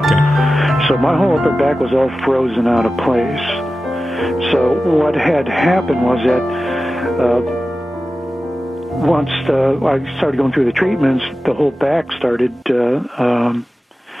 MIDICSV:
0, 0, Header, 1, 2, 480
1, 0, Start_track
1, 0, Key_signature, -1, "major"
1, 0, Tempo, 637620
1, 41, Time_signature, 2, 2, 24, 8
1, 521, Tempo, 691244
1, 1481, Tempo, 703400
1, 4361, Tempo, 771208
1, 4841, Tempo, 874636
1, 5321, Tempo, 981997
1, 5801, Tempo, 938967
1, 7692, End_track
2, 0, Start_track
2, 0, Title_t, "Grand piano"
2, 0, Program_c, 0, 0
2, 0, Control_c, 0, 64, 127
2, 26, Note_on_c, 0, 93, 99
2, 29, Note_on_c, 0, 89, 71
2, 33, Note_on_c, 0, 81, 80
2, 34, Note_on_c, 0, 38, 67
2, 55, Control_c, 0, 64, 0
2, 168, Control_c, 0, 64, 127
2, 256, Note_off_c, 0, 89, 0
2, 258, Note_off_c, 0, 81, 0
2, 265, Note_on_c, 0, 91, 71
2, 271, Note_off_c, 0, 93, 0
2, 274, Note_on_c, 0, 59, 43
2, 275, Note_on_c, 0, 79, 54
2, 277, Note_on_c, 0, 67, 47
2, 494, Note_off_c, 0, 59, 0
2, 496, Note_off_c, 0, 67, 0
2, 502, Note_off_c, 0, 79, 0
2, 504, Note_off_c, 0, 38, 0
2, 512, Note_on_c, 0, 88, 77
2, 514, Note_off_c, 0, 91, 0
2, 517, Note_on_c, 0, 84, 56
2, 519, Note_on_c, 0, 76, 56
2, 521, Note_on_c, 0, 36, 56
2, 536, Control_c, 0, 64, 0
2, 635, Control_c, 0, 64, 127
2, 750, Note_on_c, 0, 60, 36
2, 753, Note_on_c, 0, 67, 40
2, 966, Note_off_c, 0, 84, 0
2, 967, Note_off_c, 0, 76, 0
2, 967, Note_on_c, 0, 41, 40
2, 970, Note_off_c, 0, 60, 0
2, 971, Note_off_c, 0, 67, 0
2, 978, Note_on_c, 0, 57, 34
2, 981, Note_off_c, 0, 36, 0
2, 985, Note_on_c, 0, 60, 33
2, 989, Note_on_c, 0, 89, 56
2, 991, Note_off_c, 0, 88, 0
2, 992, Note_on_c, 0, 65, 32
2, 997, Note_on_c, 0, 77, 47
2, 998, Note_on_c, 0, 84, 46
2, 1008, Control_c, 0, 64, 0
2, 1133, Control_c, 0, 64, 127
2, 1454, Note_off_c, 0, 77, 0
2, 1455, Note_off_c, 0, 84, 0
2, 1478, Note_off_c, 0, 89, 0
2, 1910, Note_off_c, 0, 41, 0
2, 1920, Note_on_c, 0, 41, 45
2, 1931, Note_off_c, 0, 57, 0
2, 1934, Note_off_c, 0, 60, 0
2, 1937, Note_off_c, 0, 65, 0
2, 1954, Note_on_c, 0, 79, 76
2, 1981, Control_c, 0, 64, 0
2, 2087, Control_c, 0, 64, 127
2, 2206, Note_on_c, 0, 77, 57
2, 2208, Note_off_c, 0, 79, 0
2, 2219, Note_on_c, 0, 57, 36
2, 2445, Note_on_c, 0, 74, 63
2, 2453, Note_off_c, 0, 77, 0
2, 2457, Note_on_c, 0, 65, 38
2, 2602, Note_off_c, 0, 57, 0
2, 2685, Note_on_c, 0, 72, 49
2, 2690, Note_off_c, 0, 74, 0
2, 2692, Note_on_c, 0, 60, 36
2, 2839, Note_off_c, 0, 65, 0
2, 2884, Note_off_c, 0, 41, 0
2, 2920, Note_on_c, 0, 70, 63
2, 2929, Note_off_c, 0, 72, 0
2, 2933, Note_off_c, 0, 60, 0
2, 2933, Note_on_c, 0, 41, 49
2, 2950, Control_c, 0, 64, 0
2, 3075, Control_c, 0, 64, 127
2, 3158, Note_on_c, 0, 74, 60
2, 3165, Note_off_c, 0, 70, 0
2, 3166, Note_on_c, 0, 58, 36
2, 3402, Note_on_c, 0, 65, 39
2, 3544, Note_off_c, 0, 58, 0
2, 3649, Note_on_c, 0, 62, 37
2, 3780, Note_off_c, 0, 65, 0
2, 3848, Note_off_c, 0, 41, 0
2, 3869, Note_off_c, 0, 74, 0
2, 3872, Note_on_c, 0, 79, 81
2, 3880, Note_off_c, 0, 62, 0
2, 3881, Note_on_c, 0, 41, 49
2, 3890, Control_c, 0, 64, 0
2, 4007, Control_c, 0, 64, 127
2, 4108, Note_on_c, 0, 77, 55
2, 4113, Note_off_c, 0, 79, 0
2, 4121, Note_on_c, 0, 57, 36
2, 4351, Note_on_c, 0, 74, 69
2, 4357, Note_off_c, 0, 77, 0
2, 4363, Note_on_c, 0, 65, 39
2, 4501, Note_off_c, 0, 57, 0
2, 4589, Note_off_c, 0, 74, 0
2, 4589, Note_on_c, 0, 72, 50
2, 4596, Note_on_c, 0, 60, 35
2, 4741, Note_off_c, 0, 65, 0
2, 4802, Note_off_c, 0, 41, 0
2, 4811, Note_on_c, 0, 41, 45
2, 4832, Note_on_c, 0, 70, 62
2, 4837, Note_off_c, 0, 72, 0
2, 4841, Note_off_c, 0, 60, 0
2, 4854, Control_c, 0, 64, 0
2, 4959, Control_c, 0, 64, 127
2, 5062, Note_on_c, 0, 74, 54
2, 5068, Note_off_c, 0, 70, 0
2, 5071, Note_on_c, 0, 58, 33
2, 5316, Note_on_c, 0, 64, 32
2, 5461, Note_off_c, 0, 58, 0
2, 5560, Note_on_c, 0, 60, 27
2, 5705, Note_off_c, 0, 64, 0
2, 5769, Note_off_c, 0, 41, 0
2, 5789, Note_on_c, 0, 77, 37
2, 5796, Note_off_c, 0, 74, 0
2, 5796, Note_on_c, 0, 29, 30
2, 5797, Note_on_c, 0, 36, 31
2, 5799, Note_off_c, 0, 60, 0
2, 5814, Control_c, 0, 64, 0
2, 5941, Control_c, 0, 64, 127
2, 6758, Note_on_c, 0, 65, 26
2, 6766, Note_on_c, 0, 69, 28
2, 6778, Note_on_c, 0, 72, 26
2, 7638, Note_off_c, 0, 77, 0
2, 7644, Note_off_c, 0, 29, 0
2, 7646, Note_off_c, 0, 36, 0
2, 7692, Note_off_c, 0, 65, 0
2, 7692, Note_off_c, 0, 69, 0
2, 7692, Note_off_c, 0, 72, 0
2, 7692, End_track
0, 0, End_of_file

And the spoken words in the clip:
Okay. So my whole upper back was all frozen out of place. So what had happened was that uh, once uh, I started going through the treatments, the whole back started uh, um,